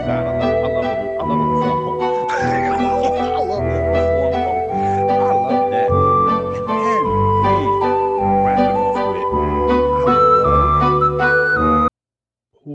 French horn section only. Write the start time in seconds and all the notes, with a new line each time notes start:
0.02 B4
0.41 A4
0.83 G4
1.22 F#4
1.61 F#4
2.41 G4
2.78 B4
3.19 A4
3.57 G4
3.96 B4
4.34 A4
4.71 G4
5.10 B4
5.50 G4
5.89 A4
6.28 B4
6.67 A4
7.42 G4
8.20 B4
8.56 B4
8.95 G4
9.32 F#4
9.69 B4
10.07 A4
10.44 B4
10.82 F#4
11.21 A4
11.57 B4